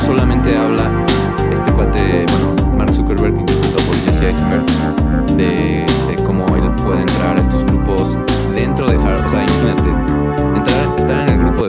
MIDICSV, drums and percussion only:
0, 0, Header, 1, 2, 480
1, 0, Start_track
1, 0, Key_signature, -2, "minor"
1, 0, Tempo, 600000
1, 1342, Time_signature, 4, 2, 24, 8
1, 9289, End_track
2, 0, Start_track
2, 0, Title_t, "Drums"
2, 143, Note_on_c, 9, 36, 92
2, 143, Note_on_c, 9, 42, 79
2, 223, Note_off_c, 9, 36, 0
2, 223, Note_off_c, 9, 42, 0
2, 384, Note_on_c, 9, 42, 76
2, 464, Note_off_c, 9, 42, 0
2, 622, Note_on_c, 9, 42, 71
2, 702, Note_off_c, 9, 42, 0
2, 861, Note_on_c, 9, 42, 95
2, 863, Note_on_c, 9, 38, 115
2, 941, Note_off_c, 9, 42, 0
2, 943, Note_off_c, 9, 38, 0
2, 1103, Note_on_c, 9, 42, 77
2, 1183, Note_off_c, 9, 42, 0
2, 1342, Note_on_c, 9, 36, 124
2, 1342, Note_on_c, 9, 42, 69
2, 1422, Note_off_c, 9, 36, 0
2, 1422, Note_off_c, 9, 42, 0
2, 1583, Note_on_c, 9, 42, 78
2, 1663, Note_off_c, 9, 42, 0
2, 1822, Note_on_c, 9, 38, 119
2, 1823, Note_on_c, 9, 42, 93
2, 1902, Note_off_c, 9, 38, 0
2, 1903, Note_off_c, 9, 42, 0
2, 2062, Note_on_c, 9, 36, 88
2, 2062, Note_on_c, 9, 42, 79
2, 2142, Note_off_c, 9, 36, 0
2, 2142, Note_off_c, 9, 42, 0
2, 2302, Note_on_c, 9, 36, 88
2, 2303, Note_on_c, 9, 42, 78
2, 2382, Note_off_c, 9, 36, 0
2, 2383, Note_off_c, 9, 42, 0
2, 2541, Note_on_c, 9, 42, 72
2, 2621, Note_off_c, 9, 42, 0
2, 2782, Note_on_c, 9, 42, 96
2, 2783, Note_on_c, 9, 38, 64
2, 2862, Note_off_c, 9, 42, 0
2, 2863, Note_off_c, 9, 38, 0
2, 2902, Note_on_c, 9, 38, 69
2, 2982, Note_off_c, 9, 38, 0
2, 3023, Note_on_c, 9, 38, 99
2, 3024, Note_on_c, 9, 46, 77
2, 3103, Note_off_c, 9, 38, 0
2, 3104, Note_off_c, 9, 46, 0
2, 3142, Note_on_c, 9, 38, 97
2, 3222, Note_off_c, 9, 38, 0
2, 3261, Note_on_c, 9, 42, 67
2, 3262, Note_on_c, 9, 36, 120
2, 3262, Note_on_c, 9, 49, 93
2, 3341, Note_off_c, 9, 42, 0
2, 3342, Note_off_c, 9, 36, 0
2, 3342, Note_off_c, 9, 49, 0
2, 3502, Note_on_c, 9, 42, 75
2, 3582, Note_off_c, 9, 42, 0
2, 3742, Note_on_c, 9, 38, 120
2, 3743, Note_on_c, 9, 42, 89
2, 3822, Note_off_c, 9, 38, 0
2, 3823, Note_off_c, 9, 42, 0
2, 3982, Note_on_c, 9, 36, 85
2, 3982, Note_on_c, 9, 42, 74
2, 4062, Note_off_c, 9, 36, 0
2, 4062, Note_off_c, 9, 42, 0
2, 4223, Note_on_c, 9, 42, 74
2, 4303, Note_off_c, 9, 42, 0
2, 4460, Note_on_c, 9, 42, 72
2, 4540, Note_off_c, 9, 42, 0
2, 4701, Note_on_c, 9, 42, 89
2, 4703, Note_on_c, 9, 38, 115
2, 4781, Note_off_c, 9, 42, 0
2, 4783, Note_off_c, 9, 38, 0
2, 4943, Note_on_c, 9, 42, 75
2, 5023, Note_off_c, 9, 42, 0
2, 5182, Note_on_c, 9, 36, 118
2, 5182, Note_on_c, 9, 42, 67
2, 5262, Note_off_c, 9, 36, 0
2, 5262, Note_off_c, 9, 42, 0
2, 5423, Note_on_c, 9, 42, 76
2, 5503, Note_off_c, 9, 42, 0
2, 5662, Note_on_c, 9, 38, 119
2, 5663, Note_on_c, 9, 42, 90
2, 5742, Note_off_c, 9, 38, 0
2, 5743, Note_off_c, 9, 42, 0
2, 5902, Note_on_c, 9, 36, 84
2, 5903, Note_on_c, 9, 42, 73
2, 5982, Note_off_c, 9, 36, 0
2, 5983, Note_off_c, 9, 42, 0
2, 6143, Note_on_c, 9, 36, 87
2, 6144, Note_on_c, 9, 42, 74
2, 6223, Note_off_c, 9, 36, 0
2, 6224, Note_off_c, 9, 42, 0
2, 6382, Note_on_c, 9, 42, 71
2, 6462, Note_off_c, 9, 42, 0
2, 6621, Note_on_c, 9, 42, 91
2, 6624, Note_on_c, 9, 38, 113
2, 6701, Note_off_c, 9, 42, 0
2, 6704, Note_off_c, 9, 38, 0
2, 6864, Note_on_c, 9, 42, 73
2, 6944, Note_off_c, 9, 42, 0
2, 7102, Note_on_c, 9, 36, 119
2, 7102, Note_on_c, 9, 42, 71
2, 7182, Note_off_c, 9, 36, 0
2, 7182, Note_off_c, 9, 42, 0
2, 7342, Note_on_c, 9, 42, 75
2, 7422, Note_off_c, 9, 42, 0
2, 7582, Note_on_c, 9, 38, 122
2, 7583, Note_on_c, 9, 42, 89
2, 7662, Note_off_c, 9, 38, 0
2, 7663, Note_off_c, 9, 42, 0
2, 7822, Note_on_c, 9, 36, 85
2, 7823, Note_on_c, 9, 42, 73
2, 7902, Note_off_c, 9, 36, 0
2, 7903, Note_off_c, 9, 42, 0
2, 8064, Note_on_c, 9, 42, 73
2, 8144, Note_off_c, 9, 42, 0
2, 8302, Note_on_c, 9, 42, 70
2, 8382, Note_off_c, 9, 42, 0
2, 8542, Note_on_c, 9, 42, 95
2, 8544, Note_on_c, 9, 38, 111
2, 8622, Note_off_c, 9, 42, 0
2, 8624, Note_off_c, 9, 38, 0
2, 8784, Note_on_c, 9, 42, 74
2, 8864, Note_off_c, 9, 42, 0
2, 9022, Note_on_c, 9, 36, 117
2, 9022, Note_on_c, 9, 42, 69
2, 9102, Note_off_c, 9, 36, 0
2, 9102, Note_off_c, 9, 42, 0
2, 9263, Note_on_c, 9, 42, 72
2, 9289, Note_off_c, 9, 42, 0
2, 9289, End_track
0, 0, End_of_file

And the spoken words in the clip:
solamente habla este cuate, bueno, Mark Zuckerberg, interpretado por Jesse Eisenberg, de, de cómo él puede entrar a estos grupos dentro de Harvard. O sea, imagínate, entrar, estar en el grupo